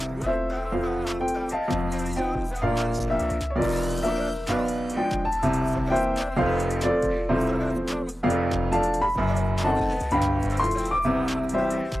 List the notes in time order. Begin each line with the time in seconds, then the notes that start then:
Already playing: C2 C3 A4 C5 F5
0.26 A3 C4 F4 A4 C5 E5
0.72 F2 F3 A4 C5 F5
1.20 A3 C4 F4 G5
1.52 D#5 F5 A5
1.68 F2 F3
2.16 F3 C4 D#4 G5
2.62 A#1 A#2 A#4 D5 F5
3.10 F3 A#3 D4 E5
3.50 C#5
3.56 F1 F2 F4 A#4 D5
4.03 F3 A#3 D4 A#4 E5
4.48 B1 B2 B4 D5 F5
4.97 F3 G#3 D4 G5
5.25 A5
5.43 C2 C3
5.90 E3 A#3 C4 C5 E5 G5
6.37 F1 F2 A4 C5 F5
6.83 F3 A3 C4 F4 A4 D5
7.29 C2 C3 F4 A4 C5
7.76 F3 A3 C4
8.23 F1 F2 A4 D5 F5
8.71 F3 A3 D4 D5 F5 A5
9.01 B5
9.18 F#1 F#2
9.64 D#3 A3 C4 D#5 F#5 A5
10.12 G1 G2 F5 G5 B5
10.59 F3 A3 E4 C6
10.91 D6
11.05 C2 C3
11.53 E3 G3 C4 G4 C5 E5